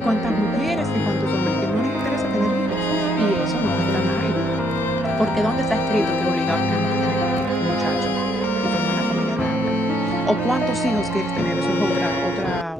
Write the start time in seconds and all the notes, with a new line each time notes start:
Already playing: G2 F3 G3 C4 C#4 D#4 G4 A#4 C#5 D#5 A#5
0.05 A#4
0.29 A#3 D#4
0.54 C#4
0.77 G#2 D#3 C4 G#4
0.99 D#3
1.25 C4 A#4
1.47 D#4
1.69 C4 C5
1.75 G#3 C5
1.95 D#4
2.19 D#5
2.24 G3
2.41 C6
2.66 F3 D#4 G#4 C5
2.92 D#4
3.16 C4 A#4
3.39 D#3
3.64 G2 C4
3.68 E3
3.89 G3
4.13 E3 C4
4.36 E4
4.58 A#3 A#4 C5
4.82 C5
5.04 G4 E5
5.27 A#5
5.52 C4 C5
5.74 A#4
5.99 E4
6.24 C4
6.47 G#2 F3 C4
6.71 G#3
6.96 C4
7.21 F4
7.45 G#3 G#4 C5
7.69 F4
7.94 G3 F5
8.17 C6
8.41 A#3 A#4 C5
8.65 F4
8.89 A#3 C4
9.13 G#3
9.38 A2 F3 C4 A4
9.64 A3
9.89 C#4 D#4
10.12 F4
10.37 D#4 A4 C5
10.61 D#5
10.86 C#4 F5
11.10 C6
11.38 A#2 D#3 A#4
11.64 F3
11.90 C#3 C#4
12.17 F4
12.44 C2 F3 C4 G#4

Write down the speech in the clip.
cuántas mujeres ni cuántos hombres que no les interesa tener hijos. Y eso no está mal. Porque ¿dónde está escrito que obligado tenemos que tener eh, muchachos y formar una familia grande? ¿O cuántos hijos quieres tener? Eso es otra, otra,